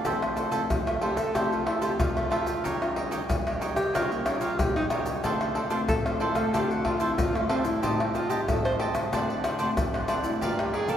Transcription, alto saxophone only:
0.87 1.03 F4 medium
1.01 1.19 G4 medium
1.17 1.37 A4 medium
1.35 1.54 G4 medium
1.53 1.68 F4 medium
1.67 1.84 E4 medium
1.82 1.99 G4 medium
2.00 3.25 F4 medium
3.76 3.96 G4 loud
3.95 4.13 F4 medium
4.12 4.27 A#3 medium
4.26 4.42 C#4 medium
4.41 4.61 F4 medium
4.59 4.75 G4 loud
4.76 4.86 D#4 medium
5.89 6.07 A4 medium
6.06 6.22 C4 medium
6.21 6.37 E4 medium
6.36 6.55 A4 loud
6.54 6.72 G4 medium
6.70 6.87 F#4 medium
6.85 7.02 F4 medium
7.01 7.20 E4 medium
7.19 7.37 F4 loud
7.36 7.51 A3 medium
7.49 7.67 C4 loud
7.65 7.85 E4 medium
7.84 8.02 D#4 medium
8.01 8.17 E4 medium
8.15 8.31 F4 medium
8.30 8.50 G4 medium
8.49 8.64 A4 medium
8.65 8.75 C5 medium
10.24 10.45 E4 medium
10.43 10.61 F4 medium
10.60 10.76 G4 medium
10.74 10.91 G#4 medium
10.90 10.96 A4 medium

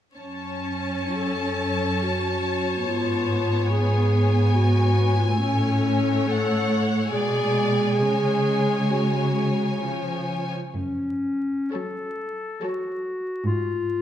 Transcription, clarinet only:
0.15 1.16 C#4 soft
1.15 2.04 A4 medium
2.03 2.86 F#4 soft
2.87 3.72 F4 medium
3.71 4.54 G#4 medium
4.55 5.16 F#4 medium
5.17 5.39 F4 medium
5.38 6.30 C#4 medium
6.28 6.86 A4 medium
7.12 7.96 G#4 medium
7.99 8.92 G#4 medium
8.90 9.82 F#4 soft
10.73 11.72 C#4 soft
11.71 12.63 A4 medium
12.62 13.45 F#4 medium
13.47 14.01 F4 medium

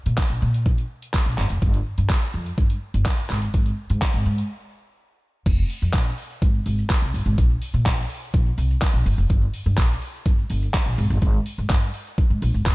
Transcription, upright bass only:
0.06 0.13 A#2 loud
0.30 0.37 A#1 medium
0.42 0.67 A#2 loud
0.66 0.81 A#1 loud
1.26 1.33 A#1 medium
1.38 1.45 G1 loud
1.50 1.57 F1 medium
1.62 1.77 G1 loud
1.98 2.05 G2 medium
2.34 2.49 F2 loud
2.58 2.73 G2 medium
2.94 3.01 G1 medium
3.30 3.45 G#1 medium
3.54 3.69 G#1 loud
3.90 3.97 G#2 loud
4.14 4.21 G#1 loud
4.26 4.41 G#2 loud
5.46 5.61 F1 loud
5.82 5.89 F2 medium
5.94 6.08 A#1 loud
6.42 6.57 G#1 medium
6.66 6.81 G#1 medium
7.02 7.09 C2 loud
7.14 7.21 G1 medium
7.26 7.33 G#1 medium
7.38 7.53 A#1 loud
7.74 7.87 A#2 medium
7.86 8.01 A#1 medium
8.34 8.49 A#1 loud
8.58 8.72 C2 medium
8.94 9.01 A#1 medium
9.06 9.13 G1 loud
9.18 9.25 F1 loud
9.30 9.45 G1 loud
9.66 9.73 G2 loud
9.78 9.92 A#1 loud
10.26 10.41 G1 medium
10.50 10.65 G1 medium
10.86 10.93 A#1 medium
10.98 11.05 G#1 loud
11.10 11.17 G1 loud
11.22 11.37 G#1 loud
11.58 11.65 G#2 medium
12.30 12.37 G#2 loud
12.42 12.49 A#1 loud
12.54 12.61 G#1 medium
12.67 12.74 G1 loud

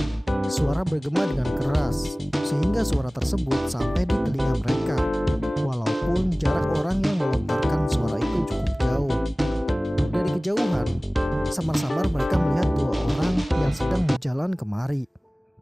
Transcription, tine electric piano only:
0.27 0.71 C4 loud
0.27 0.71 D4 medium
0.27 0.71 G4 medium
0.27 0.71 B4 loud
1.15 1.30 C4 loud
1.15 1.31 D4 medium
1.15 1.31 G4 medium
1.15 1.31 B4 loud
1.45 2.16 D4 medium
1.45 2.17 E4 medium
1.45 2.17 G4 medium
1.45 2.17 B4 loud
2.33 2.90 D4 medium
2.33 2.90 E4 medium
2.33 2.91 G4 medium
2.33 2.91 B4 loud
3.51 3.66 D4 medium
3.51 3.66 E4 medium
3.51 3.66 G4 medium
3.51 3.66 B4 loud
3.80 3.95 D4 medium
3.80 3.95 E4 medium
3.80 3.95 G4 medium
3.80 3.95 D5 loud
4.09 4.24 C4 medium
4.09 4.25 E4 medium
4.09 4.25 G4 medium
4.09 4.25 B4 loud
4.39 4.54 C4 medium
4.39 4.54 E4 medium
4.39 4.54 G4 medium
4.39 4.54 B4 loud
4.68 4.98 C4 medium
4.68 4.98 E4 medium
4.68 4.98 G4 medium
4.68 4.97 A4 medium
4.97 5.33 D4 medium
4.97 5.34 F4 medium
4.97 5.34 A4 medium
4.97 5.34 C5 loud
5.42 5.64 D4 medium
5.42 5.64 F4 medium
5.42 5.64 A4 medium
5.42 5.64 C5 medium
5.86 6.14 D4 medium
5.86 6.15 F4 medium
5.86 6.15 A4 medium
5.86 6.15 C5 loud
6.45 6.81 D4 loud
6.45 6.81 G4 medium
6.45 6.81 A4 medium
6.45 6.81 C5 loud
7.20 7.33 D4 medium
7.20 7.33 G4 medium
7.20 7.33 A4 medium
7.20 7.33 C5 loud
7.48 7.61 D4 loud
7.48 7.62 G4 medium
7.48 7.63 A4 loud
7.48 7.63 C5 loud
7.63 8.57 D4 medium
7.63 8.57 E4 medium
7.63 8.58 G4 medium
7.63 8.58 B4 loud
8.22 8.49 B5 medium
8.51 8.79 E5 medium
8.80 8.95 C4 medium
8.80 8.95 E4 medium
8.80 8.95 G4 medium
8.80 8.96 B4 loud
9.09 9.25 C4 medium
9.09 9.25 E4 medium
9.09 9.25 G4 medium
9.09 9.25 B4 loud
9.39 9.69 C4 medium
9.39 9.69 E4 medium
9.39 9.69 G4 medium
9.39 9.69 B4 loud
9.68 10.04 D4 loud
9.68 10.04 F4 medium
9.68 10.05 A4 medium
9.68 10.05 C5 loud
10.13 10.34 D4 medium
10.13 10.34 F4 medium
10.13 10.35 A4 medium
10.13 10.35 C5 medium
10.57 10.85 D4 medium
10.57 10.85 F4 medium
10.57 10.85 A4 medium
10.57 10.85 C5 medium
11.15 11.51 D4 medium
11.15 11.51 G4 medium
11.15 11.52 A4 medium
11.15 11.52 C5 loud
11.90 12.03 D4 medium
11.90 12.03 G4 medium
11.90 12.04 A4 medium
11.90 12.04 D5 loud
12.19 12.32 D4 loud
12.19 12.33 G4 loud
12.19 12.33 A4 loud
12.19 12.33 C5 loud
12.33 13.28 D4 medium
12.33 13.28 E4 medium
12.33 13.28 G4 medium
12.33 13.28 B4 loud
13.51 13.66 C4 loud
13.51 13.66 E4 medium
13.51 13.66 G4 medium
13.51 13.66 B4 loud
13.80 13.95 C4 medium
13.80 13.95 E4 medium
13.80 13.96 G4 medium
13.80 13.96 B4 loud
14.09 14.17 C4 medium
14.09 14.17 E4 medium
14.09 14.17 G4 medium
14.09 14.17 B4 loud

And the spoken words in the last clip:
Suara bergema dengan keras, sehingga suara tersebut sampai di telinga mereka walaupun jarak orang yang melontarkan suara itu cukup jauh. Dari kejauhan, samar-samar mereka melihat dua orang yang sedang berjalan kemari.